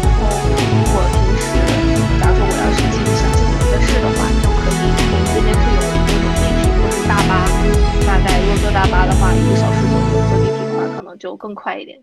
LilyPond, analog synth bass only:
\new Staff \with { instrumentName = "Analog synth bass" } { \clef bass \time 4/4 \key a \major \tempo 4 = 109 a,,16 a,,16 r16 a,,16 a,,16 a,16 a,,16 a,,16 a,16 a,,16 r16 a,,16 a,,16 a,,16 a,,16 a,,16 | a,,16 a,,16 r16 a,,16 a,,16 a,,16 a,,16 a,,16 e,16 a,,16 r16 a,,16 a,,16 a,,16 a,,16 a,,16 | e,,16 e,,16 r16 e,,16 e,,16 e,16 e,,16 e,,16 e,16 e,,16 r16 e,,16 e,,16 e,,16 e,,16 e,,16 | e,,16 e,,16 r16 e,,16 e,,16 e,,16 e,,16 e,,16 b,,16 e,,16 r16 e,,16 e,,16 e,,16 e,,16 e,,16 |
a,,16 r16 a,,2~ a,,8 r4 | }